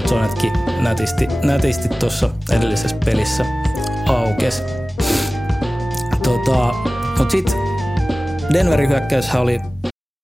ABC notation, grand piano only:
X:1
M:4/4
L:1/8
Q:"Swing 16ths" 1/4=97
K:Gm
V:1 name="Grand piano"
[A,B,FGd]3 z [=B,=EF^Gd]3 z | [=B,CEGAe]3 z [CE_G_Ae]3 z | [B,FGAd]3 z [G,FGd]3 z | [A,B,FGd]3 z [B,FGAd]3 z |]